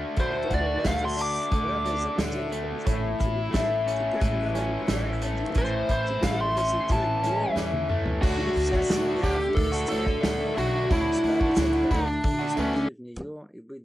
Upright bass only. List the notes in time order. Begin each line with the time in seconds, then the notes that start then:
0.17 D2
0.50 D2
0.84 D2
1.51 D2
2.18 D2
2.86 A1
3.20 A1
3.54 A1
4.21 A1
4.88 A1
5.55 A1
5.89 A1
6.22 A1
6.89 A1
7.56 E2
8.23 D2
8.56 D2
8.89 D2
9.23 D2
9.56 D2
9.91 D2
10.23 D2
10.57 B1
10.90 D2
11.23 D2
11.57 D2
11.90 D2
12.24 D3
12.57 D2